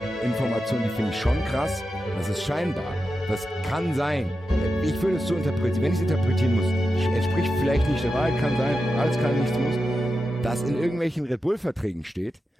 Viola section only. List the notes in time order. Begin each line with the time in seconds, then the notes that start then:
Already playing: B4
0.19 A4
0.45 C#5
0.72 B4
0.99 A4
1.25 D5
1.53 C#5
1.81 B4
2.08 A4
2.35 G4
2.62 B4
2.88 A4
4.51 A3 F#4
7.78 A3 F#4